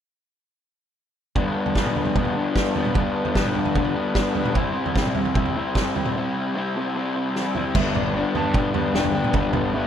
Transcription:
1.36 overdriven electric guitar G2 D3 G3 B3 D4, kick, floor tom
1.66 floor tom
1.75 overdriven electric guitar G2 D3 G3 B3 D4, kick, snare
1.86 mid tom
1.96 overdriven electric guitar G3 B3 D4, floor tom
2.05 floor tom
2.15 overdriven electric guitar D3 G3 B3 D4, kick, floor tom, mid tom
2.25 floor tom
2.35 overdriven electric guitar G3 B3 D4
2.56 kick, snare
2.76 overdriven electric guitar G3 B3 D4, floor tom
2.85 mid tom
2.95 overdriven electric guitar G2 D3 G3 B3 D4, kick, floor tom
3.25 floor tom
3.35 overdriven electric guitar G2 D3 G3 B3 D4, kick, snare
3.45 mid tom
3.55 overdriven electric guitar G3 B3 D4, floor tom
3.65 floor tom
3.75 overdriven electric guitar D3 G3 B3 D4, kick, floor tom, mid tom
3.85 floor tom
3.95 overdriven electric guitar G3 B3 D4
4.15 kick, snare
4.35 overdriven electric guitar G3 B3 D4, floor tom
4.45 mid tom
4.55 overdriven electric guitar C3 G3 C4 E4, kick, floor tom
4.86 floor tom
4.96 overdriven electric guitar C3 G3 C4 E4, kick, snare
5.06 mid tom
5.15 overdriven electric guitar G3 C4 E4, floor tom
5.25 floor tom
5.35 overdriven electric guitar C3 G3 C4 E4, kick, floor tom, mid tom
5.45 floor tom
5.56 overdriven electric guitar G3 C4 E4
5.75 kick, snare
5.95 overdriven electric guitar G3 C4 E4, floor tom
6.05 mid tom
6.16 overdriven electric guitar C3 G3 C4 E4
6.55 overdriven electric guitar C3 G3 C4 E4
6.76 overdriven electric guitar G3 C4 E4
6.95 overdriven electric guitar C3 G3 C4 E4
7.15 overdriven electric guitar G3 C4 E4
7.36 snare
7.55 overdriven electric guitar G3 C4 E4, floor tom
7.75 picked electric bass G1, overdriven electric guitar G2 D3 G3 B3 D4, upright piano E5, kick, floor tom, crash
7.95 overdriven electric guitar G3 B3 D4, upright piano D5, floor tom, mid tom
8.13 picked electric bass G1, overdriven electric guitar D3 G3 B3 D4
8.34 picked electric bass G2, overdriven electric guitar G2 D3 G3 B3 D4, upright piano A5, floor tom
8.54 overdriven electric guitar D3 G3 B3 D4, kick, mid tom
8.74 overdriven electric guitar G2 D3 G3 B3 D4, floor tom
8.93 picked electric bass E1, overdriven electric guitar D3 G3 B3 D4, upright piano G5, snare
9.04 picked electric bass G1, floor tom
9.14 overdriven electric guitar G3 B3 D4, upright piano G5
9.24 mid tom
9.33 picked electric bass G1, overdriven electric guitar G2 D3 G3 B3 D4, kick, floor tom
9.53 overdriven electric guitar G3 B3 D4, floor tom, mid tom
9.74 picked electric bass G1, overdriven electric guitar D3 G3 B3 D4, upright piano E5

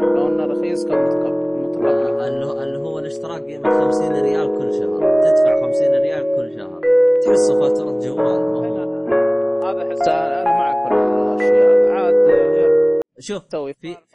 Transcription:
Already playing: vibraphone F4
0.00 tine electric piano F#3 G#3 D#4 A#4 B4
0.91 tine electric piano C3 F3 D#4 A4 C#5
1.79 tine electric piano A#2 A#3 F4
1.83 tine electric piano G#4 C#5
3.64 tine electric piano G#3 D#4 F#4 A#4 B4
4.10 vibraphone G#4
4.98 tine electric piano D#3 D#4 F4, vibraphone D#5
5.03 tine electric piano G4 C#5
5.47 vibraphone C#5
6.83 vibraphone B4
7.26 tine electric piano G#3 D#4 F#4 G#4 B4
8.17 tine electric piano C3 F3 D#4 A4 C#5
9.06 tine electric piano A#2 A#3 F4
9.10 tine electric piano G#4 C#5
10.01 tine electric piano F5
10.46 tine electric piano G#5
10.90 tine electric piano G#3 D#4 F#4 G#4 B4
11.40 vibraphone B4
12.26 tine electric piano D#3 D#4 F4 G4, vibraphone A#4
12.31 tine electric piano C#5

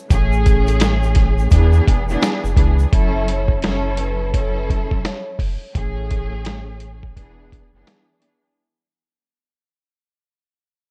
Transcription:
0.09 sub bass A1, string section A2 A3 C#4 G#4, kick, closed hi-hat, shaker
0.33 shaker
0.46 kick, closed hi-hat, shaker
0.67 closed hi-hat, shaker
0.80 snare, closed hi-hat, shaker
1.03 shaker
1.15 kick, snare, closed hi-hat
1.39 shaker
1.50 sub bass E2, string section E3 B3 D4 G#4, kick, closed hi-hat, shaker
1.73 shaker
1.88 sub bass E1, kick, closed hi-hat
2.09 string section E3 B3 D4 G#4, shaker
2.22 snare, closed hi-hat, shaker
2.44 sub bass F#1, shaker
2.54 sub bass C#2, string section E3 B3 D4 G#4, kick, closed hi-hat
2.79 shaker
2.90 sub bass F#1, string section F#3 C#4 E4 A4, kick, closed hi-hat
3.14 vibraphone E5
3.28 vibraphone C#5, closed hi-hat
3.48 kick
3.62 string section F#3 C#4 E4 A4, snare, closed hi-hat
3.97 vibraphone B4, closed hi-hat
4.33 string section F#3 C#4 E4 A4, vibraphone C#5, kick, closed hi-hat
4.54 vibraphone B4
4.70 vibraphone A4, kick, closed hi-hat
4.91 sub bass E1, kick
5.05 vibraphone C#5, snare, closed hi-hat
5.39 sub bass F#1, kick, open hi-hat
5.73 sub bass A1, string section A2 A3 C#4 G#4, kick, closed hi-hat
6.11 kick, closed hi-hat
6.45 snare, closed hi-hat
6.80 closed hi-hat
7.03 kick
7.15 sub bass E1, string section E3 B3 D4 G#4, kick, closed hi-hat
7.52 kick, closed hi-hat
7.73 sub bass F#1, string section E3 B3 D4 G#4
7.87 snare, closed hi-hat
8.19 string section E3 B3 D4 G#4, closed hi-hat

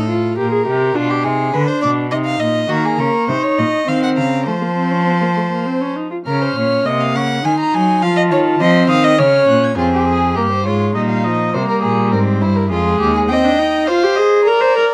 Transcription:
Already playing: cello A2, violin A4
0.09 viola F4
0.38 cello A#2, viola G4, violin A#4
0.52 viola G#4
0.66 cello C3, viola G4
0.95 cello B2, viola D4, violin F4
1.10 violin G4
1.24 cello C3, viola D#4, violin G#4
1.54 cello D3, viola D4, violin B4
1.68 violin C5
1.82 cello B2, violin D5
2.11 cello C3, viola D#4, violin D#5
2.25 violin F5
2.40 cello A#2, violin D#5
2.69 cello D#3, viola A#3, violin F#4 A#5
2.85 violin G#4
2.99 cello C#3, violin A#4 C#6
3.28 cello C3, viola D#4, violin C5
3.44 violin C#5
3.59 cello A#2, violin D#5
3.87 cello D#3, viola C4, violin F5 C6
4.03 violin F#5
4.17 cello C#3, violin F5 A#5
4.46 cello F3, viola A3, violin C5 A5
4.61 viola A#3
4.77 viola C4
4.91 viola C#4
5.06 viola C4
5.21 viola A#3
5.36 viola A3
5.51 viola A#3
5.66 viola C4
5.81 viola C#4
5.96 viola D#4
6.11 viola F4
6.26 cello C#3, viola C#4, violin A#4 F6
6.42 violin C5
6.56 cello A#2, violin C#5
6.85 cello C3, viola A#3, violin D#5 D#6
7.01 violin F5
7.15 cello C#3, violin F#5 C#6
7.44 cello D#3, viola D#4, violin G#5 C6
7.60 violin A#5
7.73 cello F#3, violin G#5
8.02 cello F3, viola F4, violin F5 A5
8.17 violin D#5
8.32 cello D#3, violin C#5
8.60 cello F3, viola C4, violin D#5 C6
8.89 cello D#3, violin F5 D#6
9.04 violin D#5
9.18 cello C#3, viola C#4, violin C#5 F6
9.49 cello A#2, violin F#6
9.64 violin G#6
9.78 cello F2, viola C4, violin F4 G#4
9.94 violin G4
10.07 violin G#4
10.35 cello G2, viola A#3, violin G4 A#4
10.51 violin C5
10.65 cello G#2, viola G#3, violin F4 C#5
10.95 cello A#2, viola G3, violin D#4 D#5
11.10 violin F5
11.24 viola F3, violin D#5
11.54 cello C3, viola G3, violin A#3 C5
11.68 violin A#4
11.82 cello A#2, violin G#4
12.12 cello G#2, violin C4 A#4
12.41 cello G2, violin E4 C5
12.56 violin A#4
12.69 cello F2, viola G#3, violin F4 G#4
13.00 cello D#2, violin G4
13.15 violin G#4
13.28 viola C4, violin D#5 G5
13.45 viola D4
13.59 viola D#4
13.87 viola F4, violin C5 F5
14.04 viola G4
14.15 viola G#4, violin D#5
14.44 violin A#4 D5, viola A#4
14.61 viola C5
14.76 viola A#4

